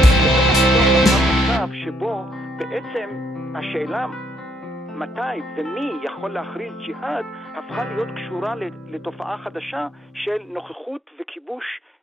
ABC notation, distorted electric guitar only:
X:1
M:3/4
L:1/8
Q:1/4=117
K:C
V:1 name="Distorted electric guitar"
[C,E,A,CE] [A,CE] [C,E,A,CE] [A,CE]3 | z6 | z6 | z6 |
z6 | z6 | z6 |]